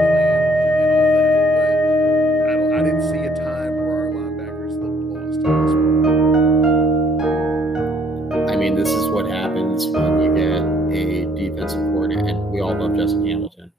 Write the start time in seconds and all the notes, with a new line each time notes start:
Already playing: E2 D#4 G#4 D#5
0.29 B2
0.64 D#4
0.98 B2
1.34 G#4
1.70 D#4
2.05 B2
2.40 D#4
2.76 E2
3.10 B2
3.45 D#4
3.77 B2
4.11 G#4
4.47 D#4
4.81 B2
5.15 D#4
5.44 D#1 D#2 C#5
6.04 A#3 D#4 F#4 A#4 D#5
6.34 F#5
6.63 F5
7.19 A#3 D#4 F#4 A#4 G#5
7.75 A#2 F#5
8.31 A#3 D#4 F#4 A#4 D#5
8.85 C#5
9.42 A#3 D#4 F#4 A#4
9.94 D#1 D#2 D#5
10.50 G#3 D#4 F4 B4
11.61 G#3 D#4 F4 B4
12.14 G#2
12.67 G#3 D#4 F4 B4